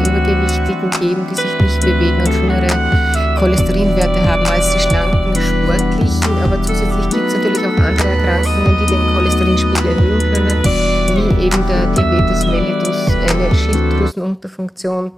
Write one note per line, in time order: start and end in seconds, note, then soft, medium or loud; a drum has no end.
0.00 0.68 D2 loud
0.00 1.21 E3 medium
0.00 1.21 A3 medium
0.00 1.21 C4 medium
0.00 3.54 C4 medium
0.00 1.22 D4 medium
0.00 7.08 E4 medium
0.00 1.11 F#4 medium
0.00 1.25 F#4 medium
0.00 7.08 D5 medium
0.00 10.61 F#5 medium
0.05 closed hi-hat medium
0.49 closed hi-hat medium
0.93 clap loud
0.93 closed hi-hat medium
1.37 1.79 B4 loud
1.37 closed hi-hat medium
1.60 2.88 D2 loud
1.60 kick medium
1.81 2.21 E3 medium
1.81 2.22 A3 medium
1.81 2.22 C4 medium
1.81 2.22 D4 medium
1.81 2.23 F#4 medium
1.81 2.28 B4 medium
1.81 closed hi-hat medium
2.25 3.45 E3 medium
2.25 3.46 A3 medium
2.25 3.46 C4 medium
2.25 3.46 D4 medium
2.25 2.33 G4 medium
2.25 2.50 A4 medium
2.25 closed hi-hat medium
2.34 3.50 A4 medium
2.49 2.72 F#4 medium
2.69 3.16 F#5 loud
2.69 clap loud
2.69 closed hi-hat medium
2.92 3.56 D2 loud
2.92 kick medium
3.14 3.39 E5 medium
3.14 closed hi-hat medium
3.37 3.59 D5 medium
3.57 4.22 E1 loud
3.57 5.18 E3 medium
3.57 5.18 G3 medium
3.57 7.08 G3 medium
3.57 5.18 B3 medium
3.57 5.18 D4 medium
3.57 5.19 F#4 medium
3.57 5.37 D5 loud
3.57 kick loud
3.57 closed hi-hat medium
4.01 closed hi-hat medium
4.24 4.88 E1 loud
4.24 kick medium
4.46 clap loud
4.46 closed hi-hat medium
4.90 5.97 E1 loud
4.90 kick medium
4.90 closed hi-hat medium
5.13 kick medium
5.34 5.74 E3 medium
5.34 5.75 G3 medium
5.34 5.75 B3 medium
5.34 5.75 D4 medium
5.34 5.76 E4 medium
5.34 5.97 B4 loud
5.34 closed hi-hat medium
5.78 6.98 E3 medium
5.78 6.99 G3 medium
5.78 6.99 B3 medium
5.78 6.99 D4 medium
5.78 7.00 F#5 medium
5.78 closed hi-hat medium
6.01 6.44 E2 medium
6.01 kick medium
6.23 6.64 G4 medium
6.23 clap loud
6.23 closed hi-hat medium
6.45 7.09 E1 loud
6.45 kick medium
6.67 6.92 A4 medium
6.67 closed hi-hat medium
6.91 7.15 G4 medium
7.10 8.70 F#3 medium
7.10 8.71 A3 medium
7.10 8.71 B3 medium
7.10 10.61 D#4 medium
7.10 8.71 D#4 medium
7.10 8.72 F#4 medium
7.10 10.61 A4 medium
7.10 10.61 B4 medium
7.10 7.59 B4 loud
7.10 closed hi-hat medium
7.55 8.03 A4 medium
7.55 closed hi-hat medium
7.77 8.62 D#2 medium
7.77 kick medium
7.99 8.47 B4 medium
7.99 clap loud
7.99 closed hi-hat medium
8.43 9.77 D#5 loud
8.43 open hi-hat soft
8.66 9.94 D#2 loud
8.66 kick medium
8.87 9.27 F#3 medium
8.87 9.28 A3 medium
8.87 9.28 B3 medium
8.87 9.28 D#4 medium
8.87 9.29 F#4 medium
8.87 closed hi-hat medium
9.31 10.51 F#3 medium
9.31 10.52 A3 medium
9.31 10.52 B3 medium
9.31 10.52 D#4 medium
9.31 10.52 F#4 medium
9.31 closed hi-hat medium
9.76 10.61 B4 medium
9.76 clap loud
9.76 closed hi-hat medium
9.98 10.62 D#2 loud
9.98 kick medium
10.20 closed hi-hat soft
10.20 open hi-hat medium
10.35 closed hi-hat medium
10.50 closed hi-hat medium
10.63 11.28 E1 loud
10.63 11.64 E3 medium
10.63 11.64 G3 medium
10.63 13.70 G3 medium
10.63 11.64 B3 medium
10.63 11.65 D4 medium
10.63 14.12 E4 medium
10.63 11.65 F#4 medium
10.63 14.12 D5 medium
10.63 11.49 D5 loud
10.63 14.12 F#5 medium
10.63 kick loud
10.63 closed hi-hat medium
10.63 crash loud
11.08 closed hi-hat medium
11.31 11.94 E1 loud
11.31 kick medium
11.52 clap loud
11.52 closed hi-hat medium
11.74 11.94 E3 medium
11.74 11.94 G3 medium
11.74 11.95 B3 medium
11.74 11.95 D4 medium
11.74 11.95 A4 medium
11.96 12.18 E2 loud
11.96 13.56 E3 medium
11.96 13.56 G3 medium
11.96 13.57 B3 medium
11.96 13.57 D4 medium
11.96 13.57 F#4 medium
11.96 12.44 E5 loud
11.96 kick medium
11.96 closed hi-hat medium
12.19 12.61 E1 loud
12.19 kick medium
12.41 13.10 D5 loud
12.41 closed hi-hat medium
12.85 closed hi-hat medium
13.07 13.50 E1 medium
13.07 13.32 B4 loud
13.07 kick medium
13.29 14.12 A4 loud
13.29 clap loud
13.29 closed hi-hat medium
13.51 14.12 D2 loud
13.51 kick medium
13.73 14.12 E3 medium
13.73 14.12 A3 medium
13.73 14.12 C4 medium
13.73 14.12 D4 medium
13.73 14.12 F#4 medium
13.73 14.12 C5 medium
13.73 closed hi-hat medium